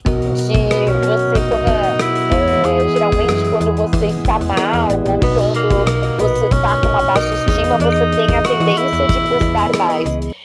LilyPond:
<<
  \new Staff \with { instrumentName = "Clean electric guitar" } { \time 4/4 \key b \major \tempo 4 = 93 r1 | r1 | <fis' ais' dis''>8 r16 <fis' ais' dis''>16 r16 <fis' ais' dis''>16 <fis' ais' dis''>16 r8. <fis' ais' dis''>16 r16 <fis' ais' dis''>16 r8 <gis' b' dis''>16 | <gis' b' dis''>16 r8 <gis' b' dis''>16 r16 <gis' b' dis''>16 <gis' b' dis''>16 r8. <gis' b' dis''>16 <gis' b' dis''>16 r16 <gis' b' dis''>16 <gis' b' dis''>16 r16 | }
  \new Staff \with { instrumentName = "Tine electric piano" } { \time 4/4 \key b \major <b fis' ais' dis''>2.~ <b fis' ais' dis''>8 <b e' gis' dis''>8~ | <b e' gis' dis''>2. <b e' gis' dis''>4 | <dis' fis' ais' dis''>2.~ <dis' fis' ais' dis''>8 <b gis' dis''>8~ | <b gis' dis''>2~ <b gis' dis''>8 <b e' gis' dis''>4. | }
  \new Staff \with { instrumentName = "Tine electric piano" } { \clef bass \time 4/4 \key b \major b,4. r2 e8~ | e4 r2. | b,4. r2 e8~ | e4 r2. | }
  \new Staff \with { instrumentName = "Tenor saxophone" } { \time 4/4 \key b \major r4 b16 cis'8. dis'4 e'4 | gis'2 r2 | b8 ais4 b8 cis'4 dis'4 | dis'4 fis'8 e'2 r8 | }
  \new Staff \with { instrumentName = "Pipe organ" } { \time 4/4 \key b \major <fis fis' ais'>2.~ <fis fis' ais'>8 <e gis e'>8~ | <e gis e'>1 | r1 | r1 | }
  \new Staff \with { instrumentName = "Pipe organ" } { \time 4/4 \key b \major b1~ | b1 | r1 | r1 | }
  \new Staff \with { instrumentName = "FM bass" } { \clef bass \time 4/4 \key b \major b,,8 r16 b,,16 r16 b,,16 b,8 r16 b,,16 b,8 r8 e,8 | e,8 r16 e,16 fis,8 e,8 e8 r16 e,16 r16 e,16 a,,16 ais,,16 | b,,8 r16 b,,16 b,,8 ais,,8 b,,8 ais,,8 b,,8 e,8 | e,8. e,16 e16 e16 r16 e,16 r8 e,8 r8 cis,8 | }
  \new DrumStaff \with { instrumentName = "Drums" } \drummode { \time 4/4 <hh bd>16 hh16 hh16 <hh bd>16 <hh ss>16 hh16 hh16 hh16 <hh bd>16 hh16 <hh bd>16 hh16 <hh ss>16 hh16 <hh bd>16 hh16 | hh16 hh16 hh16 <hh bd>16 <hh ss>16 hh16 hh16 hh16 <hh bd>16 hh16 <hh bd>16 hh16 <hh ss>16 hh16 hh16 hh16 | <cymc bd>16 hh16 hh16 <hh bd>16 <hh ss>16 hh16 hh16 hh16 <hh bd>16 hh16 <hh bd>16 hh16 <hh ss>16 hh16 <hh bd>16 hh16 | hh16 hh16 hh16 <hh bd>16 <hh ss>16 hh16 hh16 hh16 <hh bd>16 hh16 <hh bd>16 hh16 <hh ss>16 hh16 hh16 hh16 | }
>>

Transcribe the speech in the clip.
de você quando é, geralmente quando você está mal ou quando você está com uma baixa estima você tem a tendência de postar mais.